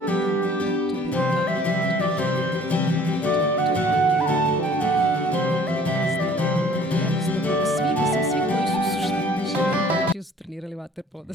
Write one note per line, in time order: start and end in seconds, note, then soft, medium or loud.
0.07 0.42 G3 medium
0.07 0.42 B3 medium
0.07 0.43 D4 medium
0.07 0.95 G4 medium
0.07 0.44 G4 medium
0.42 0.60 G3 medium
0.42 0.60 B3 medium
0.42 0.59 D4 medium
0.42 0.59 G4 medium
0.60 1.12 G3 medium
0.60 0.95 B3 medium
0.60 0.95 D4 medium
0.60 0.94 G4 medium
0.94 1.12 B3 soft
0.94 1.13 D4 medium
0.94 1.12 G4 medium
1.12 1.30 C3 medium
1.12 1.28 E3 medium
1.12 1.29 G3 medium
1.12 1.30 C4 medium
1.12 1.31 G4 medium
1.12 1.49 C5 loud
1.30 1.46 E3 medium
1.30 1.47 G3 medium
1.30 1.48 C4 medium
1.30 1.49 G4 medium
1.47 1.56 E3 medium
1.47 1.57 G3 medium
1.47 1.56 C4 medium
1.47 1.54 G4 medium
1.47 1.64 E5 loud
1.55 1.64 G3 soft
1.55 1.65 C4 medium
1.55 1.65 G4 medium
1.64 1.82 C3 medium
1.64 1.81 E3 medium
1.64 1.82 G3 medium
1.64 1.83 C4 medium
1.64 1.83 G4 medium
1.64 2.02 E5 loud
1.82 1.98 E3 medium
1.82 1.99 G3 medium
1.82 2.00 C4 medium
1.82 2.01 G4 medium
1.99 2.09 E3 medium
1.99 2.09 G3 medium
1.99 2.08 C4 medium
1.99 2.07 G4 medium
1.99 2.20 D5 medium
2.08 2.17 G3 soft
2.08 2.18 C4 soft
2.08 2.17 G4 medium
2.17 2.35 C3 medium
2.17 2.33 E3 medium
2.17 2.35 G3 medium
2.17 2.35 C4 medium
2.17 2.36 G4 medium
2.17 2.57 C5 medium
2.35 2.51 E3 medium
2.35 2.52 G3 medium
2.35 2.53 C4 medium
2.35 2.54 G4 medium
2.52 2.61 E3 medium
2.52 2.62 G3 medium
2.52 2.62 C4 medium
2.52 2.60 G4 medium
2.61 2.70 G3 soft
2.61 2.70 C4 medium
2.61 2.70 G4 medium
2.70 2.87 C3 medium
2.70 2.86 E3 loud
2.70 2.87 G3 loud
2.70 2.88 C4 medium
2.70 2.89 G4 medium
2.87 3.04 E3 medium
2.87 3.05 G3 medium
2.87 3.06 C4 medium
2.87 3.06 G4 medium
3.05 3.14 E3 medium
3.05 3.14 G3 medium
3.05 3.14 C4 medium
3.05 3.12 G4 medium
3.13 3.23 G3 soft
3.13 3.23 C4 soft
3.13 3.22 G4 medium
3.22 3.40 D2 medium
3.22 3.40 A2 medium
3.22 3.38 D3 medium
3.22 3.40 A3 medium
3.22 3.40 D4 medium
3.22 3.41 F#4 medium
3.22 3.59 D5 loud
3.40 3.56 D3 medium
3.40 3.57 A3 medium
3.40 3.58 D4 medium
3.40 3.59 F#4 medium
3.57 3.66 D3 medium
3.57 3.67 A3 medium
3.57 3.66 D4 medium
3.57 3.65 F#4 medium
3.57 3.74 F#5 medium
3.66 3.74 D3 soft
3.66 3.75 A3 soft
3.66 3.75 D4 soft
3.66 3.75 F#4 soft
3.75 3.92 D2 medium
3.75 3.93 A2 medium
3.75 3.91 D3 medium
3.75 3.92 A3 medium
3.75 3.93 D4 medium
3.75 3.93 F#4 medium
3.75 4.22 F#5 loud
3.92 4.08 D3 medium
3.92 4.09 A3 medium
3.92 4.10 D4 medium
3.92 4.11 F#4 medium
4.09 4.19 D3 medium
4.09 4.19 A3 medium
4.09 4.18 D4 medium
4.09 4.17 F#4 medium
4.18 4.27 D3 soft
4.18 4.27 A3 soft
4.18 4.27 D4 medium
4.18 4.27 F#4 medium
4.18 4.28 B5 medium
4.26 4.45 D2 medium
4.26 4.45 A2 medium
4.26 4.44 D3 medium
4.26 4.45 A3 medium
4.26 4.46 D4 medium
4.26 4.46 F#4 medium
4.26 4.61 A5 loud
4.45 4.62 D3 medium
4.45 4.63 A3 medium
4.45 4.64 D4 medium
4.45 4.64 F#4 medium
4.61 4.72 D3 medium
4.61 4.72 A3 medium
4.61 4.71 D4 medium
4.61 4.81 G5 medium
4.66 4.70 F#4 medium
4.71 4.80 D3 soft
4.71 4.80 A3 soft
4.71 4.81 D4 soft
4.71 4.80 F#4 soft
4.80 4.98 D2 medium
4.80 4.98 A2 medium
4.80 4.96 D3 medium
4.80 4.97 A3 medium
4.80 4.98 D4 medium
4.80 4.99 F#4 medium
4.80 5.32 F#5 loud
4.97 5.13 D3 medium
4.97 5.14 A3 medium
4.97 5.15 D4 medium
4.97 5.16 F#4 medium
5.14 5.24 D3 medium
5.14 5.24 A3 medium
5.14 5.24 D4 medium
5.14 5.22 F#4 medium
5.23 5.32 D3 soft
5.23 5.33 A3 soft
5.23 5.33 D4 soft
5.23 5.33 F#4 soft
5.32 5.50 C3 medium
5.32 5.48 E3 medium
5.32 5.49 G3 medium
5.32 5.50 C4 medium
5.32 5.51 G4 medium
5.32 5.69 C5 medium
5.49 5.65 E3 medium
5.49 5.66 G3 medium
5.49 5.67 C4 medium
5.49 5.68 G4 medium
5.67 5.76 E3 medium
5.67 5.77 G3 medium
5.67 5.76 C4 medium
5.67 5.75 G4 medium
5.67 5.83 E5 medium
5.76 5.85 G3 soft
5.76 5.85 C4 soft
5.76 5.85 G4 medium
5.84 6.03 C3 medium
5.84 6.01 E3 medium
5.84 6.02 G3 medium
5.84 6.03 C4 medium
5.84 6.04 G4 medium
5.84 6.21 E5 loud
6.03 6.19 E3 medium
6.03 6.20 G3 medium
6.03 6.21 C4 medium
6.03 6.22 G4 medium
6.19 6.29 E3 medium
6.19 6.30 G3 medium
6.19 6.29 C4 medium
6.19 6.27 G4 medium
6.19 6.31 D5 medium
6.28 6.37 G3 soft
6.28 6.38 C4 soft
6.28 6.38 G4 medium
6.28 6.39 D5 medium
6.37 6.55 C3 medium
6.37 6.54 E3 medium
6.37 6.55 G3 medium
6.37 6.56 C4 medium
6.37 6.56 G4 medium
6.37 6.78 C5 medium
6.55 6.72 E3 medium
6.55 6.73 G3 medium
6.55 6.74 C4 medium
6.55 6.75 G4 medium
6.73 6.82 E3 medium
6.73 6.82 G3 medium
6.73 6.82 C4 medium
6.73 6.80 G4 medium
6.81 6.90 G3 soft
6.81 6.91 C4 medium
6.81 6.91 G4 medium
6.91 7.08 C3 medium
6.91 7.07 E3 medium
6.91 7.08 G3 medium
6.91 7.08 C4 medium
6.91 7.09 G4 loud
7.08 7.24 E3 medium
7.08 7.24 G3 medium
7.08 7.25 C4 medium
7.08 7.26 G4 medium
7.25 7.34 E3 medium
7.25 7.35 G3 medium
7.25 7.34 C4 medium
7.25 7.33 G4 medium
7.34 7.44 G3 soft
7.34 7.44 C4 medium
7.34 7.43 G4 medium
7.43 7.61 D2 medium
7.43 7.61 A2 medium
7.43 7.59 D3 medium
7.43 7.60 A3 medium
7.43 7.61 D4 medium
7.43 7.62 F#4 medium
7.43 7.79 D5 loud
7.61 7.77 D3 medium
7.61 7.78 A3 medium
7.61 7.79 D4 medium
7.61 7.80 F#4 medium
7.77 7.87 D3 medium
7.77 7.88 A3 medium
7.77 7.87 D4 medium
7.77 7.86 F#4 medium
7.77 7.94 F#5 loud
7.87 7.96 D3 soft
7.87 7.96 A3 soft
7.87 7.96 D4 soft
7.87 7.96 F#4 medium
7.95 8.14 D2 medium
7.95 8.14 A2 medium
7.95 8.12 D3 medium
7.95 8.13 A3 medium
7.95 8.14 D4 medium
7.95 8.15 F#4 medium
7.95 8.14 A5 loud
8.12 8.29 D3 medium
8.12 8.31 A3 medium
8.12 8.31 D4 medium
8.12 8.33 F#4 medium
8.12 8.29 E5 loud
8.30 8.40 D3 medium
8.30 8.41 A3 medium
8.30 8.41 D4 medium
8.30 8.39 F#4 medium
8.30 8.47 F#5 medium
8.40 8.48 D3 soft
8.40 8.49 A3 soft
8.40 8.49 D4 soft
8.40 8.49 F#4 medium
8.48 8.65 G3 medium
8.48 8.66 B3 medium
8.48 8.67 D4 medium
8.48 8.68 G4 medium
8.48 8.75 G5 loud
8.66 8.82 G3 medium
8.66 8.84 B3 medium
8.66 8.85 D4 medium
8.66 8.86 G4 medium
8.74 9.04 G5 medium
8.74 8.77 A5 medium
8.84 8.93 G3 medium
8.84 8.94 B3 medium
8.84 8.93 D4 medium
8.84 8.92 G4 medium
8.93 9.01 B3 soft
8.93 9.02 D4 soft
8.93 9.02 G4 soft
9.02 9.18 G3 medium
9.02 9.19 B3 medium
9.02 9.20 D4 medium
9.02 9.20 G4 medium
9.02 9.08 F#5 medium
9.06 9.36 G5 loud
9.19 9.35 G3 soft
9.19 9.37 B3 medium
9.19 9.37 D4 medium
9.19 9.38 G4 medium
9.36 9.46 G3 medium
9.36 9.46 B3 medium
9.36 9.46 D4 medium
9.36 9.44 G4 medium
9.45 9.55 B3 soft
9.45 9.55 D4 medium
9.45 9.54 G4 medium
9.55 9.72 C3 medium
9.55 9.70 E3 medium
9.55 9.72 G3 medium
9.55 9.71 C4 medium
9.55 9.73 C4 medium
9.55 9.73 G4 medium
9.55 9.75 C5 loud
9.72 9.88 E3 medium
9.72 9.89 G3 medium
9.72 9.90 C4 medium
9.72 9.89 D4 medium
9.72 9.91 G4 medium
9.72 9.91 D5 medium
9.89 9.98 E3 medium
9.89 9.99 G3 medium
9.89 9.99 C4 medium
9.89 10.06 E4 medium
9.89 9.97 G4 medium
9.89 10.08 E5 medium
9.98 10.07 G3 soft
9.98 10.08 C4 medium
9.98 10.07 G4 medium
10.07 10.12 C3 medium
10.07 10.12 E3 medium
10.07 10.12 G3 medium
10.07 10.12 C4 medium
10.07 10.12 E4 medium
10.07 10.12 G4 medium
10.07 10.12 E5 loud